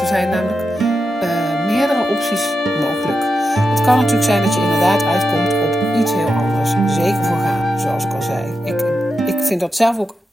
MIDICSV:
0, 0, Header, 1, 5, 480
1, 0, Start_track
1, 0, Tempo, 933126
1, 407, Time_signature, 3, 2, 24, 8
1, 883, Tempo, 910470
1, 3283, Tempo, 970874
1, 4881, End_track
2, 0, Start_track
2, 0, Title_t, "Flute"
2, 0, Program_c, 0, 73
2, 0, Note_on_c, 0, 79, 79
2, 174, Note_on_c, 0, 75, 80
2, 182, Note_off_c, 0, 79, 0
2, 412, Note_off_c, 0, 75, 0
2, 422, Note_on_c, 0, 77, 75
2, 1350, Note_off_c, 0, 77, 0
2, 1574, Note_on_c, 0, 81, 67
2, 1612, Note_on_c, 0, 79, 93
2, 1620, Note_off_c, 0, 81, 0
2, 1851, Note_on_c, 0, 81, 98
2, 1859, Note_off_c, 0, 79, 0
2, 2093, Note_on_c, 0, 77, 88
2, 2101, Note_off_c, 0, 81, 0
2, 2323, Note_on_c, 0, 81, 100
2, 2331, Note_off_c, 0, 77, 0
2, 2684, Note_on_c, 0, 79, 88
2, 2692, Note_off_c, 0, 81, 0
2, 2800, Note_on_c, 0, 77, 83
2, 2808, Note_off_c, 0, 79, 0
2, 3171, Note_on_c, 0, 81, 81
2, 3179, Note_off_c, 0, 77, 0
2, 3297, Note_on_c, 0, 79, 80
2, 3304, Note_off_c, 0, 81, 0
2, 4334, Note_off_c, 0, 79, 0
2, 4452, Note_on_c, 0, 74, 52
2, 4490, Note_on_c, 0, 72, 75
2, 4497, Note_off_c, 0, 74, 0
2, 4687, Note_on_c, 0, 75, 58
2, 4695, Note_off_c, 0, 72, 0
2, 4733, Note_on_c, 0, 74, 68
2, 4741, Note_off_c, 0, 75, 0
2, 4881, Note_off_c, 0, 74, 0
2, 4881, End_track
3, 0, Start_track
3, 0, Title_t, "Viola"
3, 0, Program_c, 1, 41
3, 0, Note_on_c, 1, 72, 96
3, 383, Note_off_c, 1, 72, 0
3, 403, Note_on_c, 1, 74, 109
3, 1823, Note_off_c, 1, 74, 0
3, 1835, Note_on_c, 1, 74, 121
3, 3279, Note_on_c, 1, 70, 86
3, 3287, Note_off_c, 1, 74, 0
3, 4477, Note_off_c, 1, 70, 0
3, 4881, End_track
4, 0, Start_track
4, 0, Title_t, "Nylon-string guitar"
4, 0, Program_c, 2, 24
4, 0, Note_on_c, 2, 41, 66
4, 0, Note_on_c, 2, 55, 49
4, 0, Note_on_c, 2, 57, 53
4, 0, Note_on_c, 2, 65, 58
4, 159, Note_off_c, 2, 57, 0
4, 165, Note_on_c, 2, 57, 56
4, 409, Note_off_c, 2, 41, 0
4, 412, Note_off_c, 2, 65, 0
4, 412, Note_on_c, 2, 58, 75
4, 414, Note_on_c, 2, 70, 65
4, 455, Note_off_c, 2, 57, 0
4, 458, Note_off_c, 2, 55, 0
4, 649, Note_on_c, 2, 62, 53
4, 897, Note_on_c, 2, 65, 58
4, 1366, Note_off_c, 2, 70, 0
4, 1378, Note_on_c, 2, 70, 64
4, 1598, Note_off_c, 2, 65, 0
4, 1600, Note_on_c, 2, 65, 59
4, 1849, Note_off_c, 2, 58, 0
4, 1853, Note_off_c, 2, 70, 0
4, 1854, Note_on_c, 2, 45, 85
4, 1859, Note_on_c, 2, 69, 69
4, 2100, Note_off_c, 2, 62, 0
4, 2102, Note_on_c, 2, 62, 57
4, 2324, Note_off_c, 2, 65, 0
4, 2326, Note_on_c, 2, 57, 60
4, 2797, Note_off_c, 2, 69, 0
4, 2803, Note_on_c, 2, 69, 61
4, 3037, Note_off_c, 2, 57, 0
4, 3043, Note_on_c, 2, 57, 57
4, 3281, Note_off_c, 2, 45, 0
4, 3283, Note_on_c, 2, 46, 76
4, 3285, Note_off_c, 2, 69, 0
4, 3287, Note_on_c, 2, 70, 65
4, 3331, Note_off_c, 2, 57, 0
4, 3525, Note_off_c, 2, 62, 0
4, 3527, Note_on_c, 2, 55, 51
4, 3760, Note_on_c, 2, 65, 53
4, 4235, Note_off_c, 2, 70, 0
4, 4243, Note_on_c, 2, 70, 57
4, 4474, Note_off_c, 2, 65, 0
4, 4480, Note_on_c, 2, 65, 54
4, 4722, Note_off_c, 2, 46, 0
4, 4724, Note_on_c, 2, 60, 67
4, 4771, Note_off_c, 2, 65, 0
4, 4775, Note_off_c, 2, 70, 0
4, 4881, Note_off_c, 2, 55, 0
4, 4881, Note_off_c, 2, 60, 0
4, 4881, End_track
5, 0, Start_track
5, 0, Title_t, "Woodwind section"
5, 0, Program_c, 3, 71
5, 0, Note_on_c, 3, 55, 59
5, 0, Note_on_c, 3, 57, 58
5, 0, Note_on_c, 3, 65, 65
5, 392, Note_off_c, 3, 65, 0
5, 393, Note_off_c, 3, 55, 0
5, 394, Note_off_c, 3, 57, 0
5, 401, Note_on_c, 3, 46, 65
5, 401, Note_on_c, 3, 62, 74
5, 406, Note_on_c, 3, 53, 60
5, 1761, Note_off_c, 3, 46, 0
5, 1850, Note_on_c, 3, 45, 72
5, 1854, Note_on_c, 3, 57, 66
5, 3259, Note_off_c, 3, 53, 0
5, 3269, Note_off_c, 3, 45, 0
5, 3271, Note_off_c, 3, 57, 0
5, 3291, Note_on_c, 3, 46, 65
5, 3292, Note_on_c, 3, 55, 58
5, 4698, Note_off_c, 3, 62, 0
5, 4712, Note_off_c, 3, 46, 0
5, 4712, Note_off_c, 3, 55, 0
5, 4721, Note_on_c, 3, 48, 56
5, 4723, Note_on_c, 3, 55, 52
5, 4723, Note_on_c, 3, 63, 64
5, 4881, Note_off_c, 3, 48, 0
5, 4881, Note_off_c, 3, 55, 0
5, 4881, Note_off_c, 3, 63, 0
5, 4881, End_track
0, 0, End_of_file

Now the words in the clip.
Er zijn namelijk uh, meerdere opties mogelijk. Het kan natuurlijk zijn dat je inderdaad uitkomt op iets heel anders. Zeker voor gaan, zoals ik al zei. Ik, ik vind dat zelf ook